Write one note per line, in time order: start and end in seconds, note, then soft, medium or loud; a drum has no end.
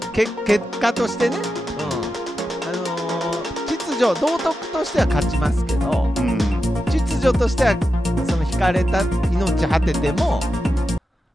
0.00 0.18 A#1 loud
0.00 0.46 F#3 medium
0.00 0.46 A#3 medium
0.00 1.16 A#3 medium
0.00 0.46 C#4 medium
0.00 1.16 F#4 medium
0.00 0.10 A#4 loud
0.00 1.18 C5 medium
0.00 snare medium
0.00 open hi-hat medium
0.14 0.17 F#4 medium
0.14 claves medium
0.25 0.31 A#3 medium
0.25 snare medium
0.37 0.45 A#4 loud
0.49 0.65 A#1 loud
0.49 0.94 F#3 medium
0.49 0.94 A#3 medium
0.49 0.94 C#4 medium
0.49 0.52 F#4 medium
0.49 snare medium
0.49 open hi-hat loud
0.61 0.66 A#3 medium
0.73 0.81 A#4 loud
0.73 snare medium
0.85 0.88 F#4 medium
0.85 low conga medium
0.96 1.12 F2 loud
0.96 1.17 F#3 medium
0.96 1.17 A#3 medium
0.96 1.02 A#3 medium
0.96 1.17 C#4 loud
0.96 snare medium
0.96 open hi-hat medium
0.96 low conga medium
0.96 claves medium
1.08 1.16 A#4 loud
1.20 2.35 F3 loud
1.20 2.35 G#3 medium
1.20 4.94 C#4 medium
1.20 2.35 C#4 loud
1.20 4.94 F4 medium
1.20 1.23 F4 medium
1.20 4.94 G#4 medium
1.20 1.82 G#4 loud
1.20 snare medium
1.32 1.37 A#3 medium
1.32 snare medium
1.44 1.52 A#1 loud
1.44 1.52 A#4 loud
1.44 snare loud
1.44 open hi-hat loud
1.44 low conga medium
1.56 1.72 A#1 medium
1.56 1.59 F4 medium
1.56 snare medium
1.67 1.73 A#3 medium
1.67 snare loud
1.79 1.87 A#4 loud
1.79 snare medium
1.79 claves medium
1.91 2.07 A#1 loud
1.91 1.94 F4 medium
1.91 2.53 F4 loud
1.91 snare loud
1.91 open hi-hat medium
2.03 2.08 A#3 medium
2.03 snare medium
2.15 2.23 A#4 loud
2.15 snare loud
2.26 2.30 F4 medium
2.26 snare medium
2.38 2.54 A#1 loud
2.38 3.06 F3 medium
2.38 3.06 G#3 medium
2.38 2.44 A#3 medium
2.38 3.06 C#4 medium
2.38 snare loud
2.38 open hi-hat loud
2.50 2.58 A#4 loud
2.50 snare medium
2.62 2.65 F4 medium
2.62 snare loud
2.62 claves medium
2.74 2.79 A#3 medium
2.74 snare medium
2.85 3.01 F2 loud
2.85 2.93 A#4 loud
2.85 snare loud
2.85 open hi-hat medium
2.85 low conga loud
2.97 3.01 F4 medium
2.97 snare medium
3.09 4.24 F3 medium
3.09 4.24 G#3 medium
3.09 3.14 A#3 medium
3.09 4.24 C#4 medium
3.09 snare loud
3.21 3.29 A#4 loud
3.21 snare medium
3.33 3.41 A#1 loud
3.33 3.36 F4 medium
3.33 snare loud
3.33 open hi-hat loud
3.33 low conga medium
3.45 3.61 A#1 medium
3.45 3.50 A#3 medium
3.45 snare medium
3.45 claves medium
3.56 3.64 A#4 loud
3.56 snare loud
3.68 3.71 F4 medium
3.68 snare medium
3.80 3.96 A#1 loud
3.80 3.85 A#3 medium
3.80 snare loud
3.80 open hi-hat medium
3.92 4.00 A#4 loud
3.92 snare medium
4.04 4.07 F4 medium
4.04 snare loud
4.04 swell medium
4.15 4.21 A#3 medium
4.15 snare medium
4.27 4.43 A#1 medium
4.27 4.35 A#4 loud
4.27 snare loud
4.27 open hi-hat loud
4.27 claves medium
4.39 4.51 F3 medium
4.39 4.51 G#3 medium
4.39 4.51 C#4 loud
4.39 4.42 F4 medium
4.39 snare loud
4.51 snare medium
4.63 snare medium
4.86 snare medium
4.98 6.13 F3 loud
4.98 6.13 A#3 medium
4.98 5.03 A#3 medium
4.98 6.13 C#4 loud
4.98 5.60 F4 loud
4.98 10.98 F4 medium
4.98 5.03 A#4 medium
4.98 10.98 C#5 medium
4.98 10.98 A#5 medium
4.98 kick loud
4.98 impact medium
4.98 shaker soft
5.10 5.15 F3 loud
5.10 5.15 F4 medium
5.10 claves medium
5.10 shaker soft
5.21 5.30 A#1 loud
5.21 5.27 A#3 medium
5.21 5.27 A#4 medium
5.21 open hi-hat loud
5.21 low conga medium
5.21 shaker medium
5.34 5.50 A#1 medium
5.34 5.39 A#3 medium
5.34 5.39 A#4 medium
5.34 claves medium
5.34 shaker soft
5.45 5.51 F3 loud
5.45 5.51 F4 medium
5.45 kick loud
5.45 shaker medium
5.57 5.62 A#3 medium
5.57 5.63 A#4 medium
5.57 low conga loud
5.69 5.85 A#1 loud
5.69 5.74 A#3 medium
5.69 6.30 C#4 loud
5.69 5.74 A#4 medium
5.69 open hi-hat loud
5.69 claves soft
5.69 shaker medium
5.81 5.86 F3 loud
5.81 5.86 F4 medium
5.81 shaker soft
5.92 5.98 A#3 medium
5.92 5.98 A#4 medium
5.92 kick loud
5.92 low conga medium
5.92 claves medium
5.92 shaker medium
6.04 6.10 A#3 medium
6.04 6.10 A#4 medium
6.16 6.32 A#1 medium
6.16 6.84 F3 medium
6.16 6.21 F3 loud
6.16 6.84 A#3 medium
6.16 6.84 C#4 medium
6.16 6.21 F4 medium
6.16 open hi-hat loud
6.16 shaker medium
6.28 6.33 A#3 medium
6.28 6.33 A#4 medium
6.28 low conga medium
6.28 claves medium
6.28 shaker soft
6.40 6.45 A#3 medium
6.40 6.45 A#4 medium
6.40 kick loud
6.40 snare loud
6.40 shaker soft
6.52 6.57 F3 loud
6.52 6.57 F4 medium
6.52 claves medium
6.63 6.79 A#1 loud
6.63 6.69 A#3 medium
6.63 6.69 A#4 medium
6.63 open hi-hat loud
6.63 low conga medium
6.63 shaker medium
6.75 6.81 A#3 medium
6.75 6.81 A#4 medium
6.75 shaker soft
6.87 6.92 F3 loud
6.87 8.02 F3 medium
6.87 8.02 A#3 medium
6.87 8.02 C#4 medium
6.87 6.92 F4 medium
6.87 kick loud
6.87 claves medium
6.87 shaker medium
6.98 7.04 A#3 medium
6.98 7.04 A#4 medium
6.98 open hi-hat medium
6.98 low conga medium
6.98 shaker soft
7.11 7.19 A#1 loud
7.11 7.16 A#3 medium
7.11 7.16 A#4 medium
7.11 open hi-hat loud
7.11 claves medium
7.11 shaker medium
7.23 7.39 A#1 medium
7.23 7.28 F3 loud
7.23 7.28 F4 medium
7.23 shaker soft
7.34 7.40 A#3 medium
7.34 7.40 A#4 medium
7.34 kick loud
7.34 low conga medium
7.34 shaker medium
7.46 7.51 A#3 medium
7.46 7.51 A#4 medium
7.46 claves medium
7.58 7.74 A#1 loud
7.58 7.63 F3 loud
7.58 7.63 F4 medium
7.58 open hi-hat loud
7.58 shaker loud
7.70 7.75 A#3 medium
7.70 7.75 A#4 medium
7.70 low conga medium
7.70 claves medium
7.70 shaker soft
7.82 7.87 A#3 medium
7.82 7.87 A#4 medium
7.82 kick loud
7.82 shaker medium
7.93 7.99 F3 loud
7.93 7.99 F4 medium
8.05 8.21 A#1 medium
8.05 8.10 A#3 medium
8.05 8.10 A#4 medium
8.05 open hi-hat loud
8.05 low conga medium
8.05 claves medium
8.05 shaker medium
8.17 8.73 F3 medium
8.17 8.73 A#3 medium
8.17 8.22 A#3 medium
8.17 8.73 C#4 loud
8.17 8.22 A#4 medium
8.17 shaker soft
8.28 8.34 F3 loud
8.28 8.34 F4 medium
8.28 kick loud
8.28 snare loud
8.28 claves medium
8.28 shaker medium
8.41 8.46 A#3 medium
8.41 8.46 A#4 medium
8.41 low conga medium
8.52 8.68 A#1 medium
8.52 8.58 A#3 medium
8.52 8.58 A#4 medium
8.52 open hi-hat loud
8.52 shaker medium
8.64 8.70 F3 loud
8.64 8.70 F4 medium
8.64 claves medium
8.64 shaker soft
8.76 9.91 F3 loud
8.76 9.91 A#3 medium
8.76 8.81 A#3 medium
8.76 9.91 C#4 loud
8.76 9.38 F4 loud
8.76 8.81 A#4 medium
8.76 kick loud
8.76 low conga medium
8.76 shaker medium
8.88 8.93 A#3 medium
8.88 8.93 A#4 medium
8.88 claves medium
8.88 shaker soft
9.00 9.08 A#1 loud
9.00 9.05 F3 loud
9.00 9.05 F4 medium
9.00 open hi-hat loud
9.00 shaker loud
9.12 9.28 A#1 medium
9.12 9.17 A#3 medium
9.12 9.17 A#4 medium
9.12 low conga medium
9.12 shaker soft
9.23 9.29 A#3 medium
9.23 9.29 A#4 medium
9.23 kick loud
9.23 claves medium
9.23 shaker medium
9.35 9.40 F3 loud
9.35 9.40 F4 medium
9.47 9.63 A#1 loud
9.47 9.52 A#3 medium
9.47 10.08 D#4 loud
9.47 9.52 A#4 medium
9.47 open hi-hat loud
9.47 low conga medium
9.47 claves medium
9.47 shaker medium
9.59 9.64 A#3 medium
9.59 9.64 A#4 medium
9.59 shaker soft
9.70 9.76 F3 loud
9.70 9.76 F4 medium
9.70 kick loud
9.70 shaker soft
9.82 9.88 A#3 medium
9.82 9.88 A#4 medium
9.82 low conga medium
9.82 claves medium
9.94 10.10 A#1 medium
9.94 10.62 F3 medium
9.94 10.62 A#3 medium
9.94 10.00 A#3 medium
9.94 10.62 C#4 medium
9.94 10.00 A#4 medium
9.94 open hi-hat loud
9.94 shaker medium
10.06 10.11 F3 loud
10.06 10.11 F4 medium
10.06 claves medium
10.06 shaker soft
10.18 10.23 A#3 medium
10.18 10.23 A#4 medium
10.18 kick loud
10.18 snare loud
10.18 low conga medium
10.18 shaker soft
10.30 10.35 A#3 medium
10.30 10.35 A#4 medium
10.41 10.57 A#1 loud
10.41 10.47 F3 loud
10.41 10.47 F4 medium
10.41 open hi-hat loud
10.41 claves soft
10.41 shaker medium
10.53 10.59 A#3 medium
10.53 10.59 A#4 medium
10.53 low conga medium
10.53 shaker soft
10.65 10.98 F3 medium
10.65 10.98 A#3 medium
10.65 10.70 A#3 medium
10.65 10.98 C#4 medium
10.65 10.70 A#4 medium
10.65 kick loud
10.65 claves medium
10.65 shaker medium
10.77 10.82 F3 loud
10.77 10.82 F4 medium
10.77 open hi-hat medium
10.77 shaker soft
10.89 10.97 A#1 loud
10.89 10.94 A#3 medium
10.89 10.94 A#4 medium
10.89 open hi-hat loud
10.89 low conga medium
10.89 shaker medium